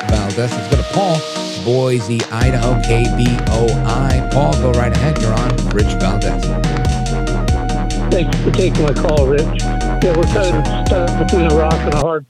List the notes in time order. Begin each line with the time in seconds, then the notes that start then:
Already playing: D#4 A#4 F#5, riser
0.01 finger snap
0.09 F#3 A#3 D#4, kick, closed hi-hat
0.13 closed hi-hat
0.16 closed hi-hat
0.30 closed hi-hat
0.51 F#3 A#3 D#4 F5, closed hi-hat
0.72 D#5, kick, closed hi-hat
0.93 F#3 A#3 D#4, closed hi-hat
1.15 closed hi-hat
1.35 F#3 A#3 D#4, closed hi-hat
2.20 clap
2.41 D#1 D#4 A#4 F5, kick, closed hi-hat
2.62 F#3 A#3 D#4, closed hi-hat
2.84 F#5, closed hi-hat
3.04 F1 F#3 A#3 D#4, closed hi-hat
3.26 F#5, snare, closed hi-hat
3.39 finger snap
3.47 F#3 A#3 D#4, kick, closed hi-hat
3.51 closed hi-hat
3.54 closed hi-hat
3.68 F5, closed hi-hat
3.89 D#1 F#3 A#3 D#4, closed hi-hat
4.10 F5, kick, closed hi-hat
4.31 F#3 A#3 D#4, closed hi-hat
4.52 C#2 D#5, closed hi-hat
4.73 F#3 A#3 D#4, closed hi-hat
4.95 D#5, snare, closed hi-hat
5.16 D#1 F#3 A#3 D#4, finger snap, closed hi-hat
5.20 closed hi-hat
5.23 closed hi-hat
5.37 snare, closed hi-hat
5.50 finger snap
5.58 F#3 A#3 D#4, closed hi-hat
5.71 finger snap
5.79 D#1 F5, kick, closed hi-hat
6.00 F#3 A#3 D#4, closed hi-hat
6.22 closed hi-hat
6.43 F1 F#3 A#3 D#4 D#5, closed hi-hat
6.64 F#5, snare, closed hi-hat
6.77 finger snap
6.85 F#3 A#3 D#4, kick, closed hi-hat
6.89 closed hi-hat
6.92 closed hi-hat
7.06 F5, closed hi-hat
7.27 D#1 F#3 A#3 D#4, closed hi-hat
7.40 D#5
7.48 F#5, kick, closed hi-hat
7.69 F#3 A#3 D#4, closed hi-hat
7.90 D#1, closed hi-hat
8.12 F#3 A#3 D#4, closed hi-hat
8.33 D#1, snare, closed hi-hat
8.54 F#3 A#3 D#4, finger snap, closed hi-hat
8.58 closed hi-hat
8.61 closed hi-hat
8.75 snare, closed hi-hat
8.88 finger snap
8.96 F#3 A#3 D#4, closed hi-hat
9.09 finger snap
9.17 D#1 C5, kick, closed hi-hat
9.38 F#3 A#3 D#4, closed hi-hat
9.59 F#5, closed hi-hat
9.81 F1 F#3 A#3 D#4, closed hi-hat
10.02 G#5, snare, closed hi-hat
10.15 finger snap
10.23 F#3 A#3 D#4, kick, closed hi-hat
10.27 closed hi-hat
10.30 closed hi-hat
10.44 closed hi-hat
10.65 D#1 F#3 A#3 D#4 F#5, closed hi-hat
10.86 kick, closed hi-hat
11.07 F#3 A#3 D#4, closed hi-hat
11.29 C#2, closed hi-hat
11.50 F#3 A#3 D#4, closed hi-hat
11.71 snare, closed hi-hat
11.92 D#1 F#3 A#3 D#4, finger snap, closed hi-hat
11.96 closed hi-hat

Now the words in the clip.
Valdez. Let's go to Paul, Boise, Idaho, KBOI. Paul, go right ahead. You're on with Rich Valdez. Thank you for taking my call, Rich. Yeah, we're Yes, kind sir. of stuck between a rock and a hard